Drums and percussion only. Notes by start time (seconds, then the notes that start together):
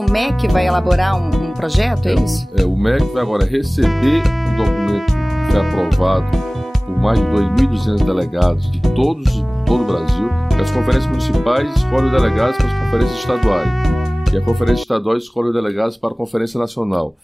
0.08 kick, closed hi-hat
0.49 kick, closed hi-hat
0.70 cross-stick, closed hi-hat
0.91 kick, cross-stick, closed hi-hat
1.13 closed hi-hat
1.32 kick, closed hi-hat
1.56 closed hi-hat
1.74 kick, closed hi-hat
1.96 closed hi-hat
2.16 kick, closed hi-hat
2.36 closed hi-hat
2.58 kick, cross-stick, closed hi-hat
2.99 kick, open hi-hat
3.41 kick, closed hi-hat
3.82 kick, closed hi-hat
4.03 closed hi-hat
4.24 kick, cross-stick, closed hi-hat
4.46 closed hi-hat
4.65 kick, closed hi-hat
4.88 closed hi-hat
5.08 kick, closed hi-hat
5.30 closed hi-hat
5.50 kick, closed hi-hat
5.71 closed hi-hat
5.92 kick, cross-stick, closed hi-hat
6.33 kick, open hi-hat
6.74 kick, closed hi-hat
7.16 kick, closed hi-hat
7.37 closed hi-hat
7.57 kick, cross-stick, closed hi-hat
7.79 closed hi-hat
7.98 kick, closed hi-hat
8.21 closed hi-hat
8.42 kick, closed hi-hat
8.63 closed hi-hat
8.84 kick, closed hi-hat
9.03 closed hi-hat
9.26 kick, cross-stick, closed hi-hat
9.67 kick, open hi-hat
9.89 cross-stick
10.08 kick, closed hi-hat
10.51 kick, closed hi-hat
10.71 cross-stick, closed hi-hat
10.91 kick, cross-stick, closed hi-hat
11.13 closed hi-hat
11.33 kick, closed hi-hat
11.56 closed hi-hat
11.76 kick, closed hi-hat
11.98 closed hi-hat
12.18 kick, closed hi-hat
12.38 closed hi-hat
12.59 kick, cross-stick, closed hi-hat
13.01 kick, open hi-hat
13.43 kick, closed hi-hat
13.85 kick, closed hi-hat
14.05 closed hi-hat
14.26 kick, cross-stick, closed hi-hat
14.48 closed hi-hat
14.67 kick, closed hi-hat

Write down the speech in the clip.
O MEC vai elaborar um, um projeto, é, é isso? É, o MEC vai agora receber o documento que foi aprovado por mais de 2.200 delegados de todos, todo o Brasil, que as conferências municipais escolhem os delegados para as conferências estaduais. E a conferência estadual escolhe os delegados para a conferência nacional.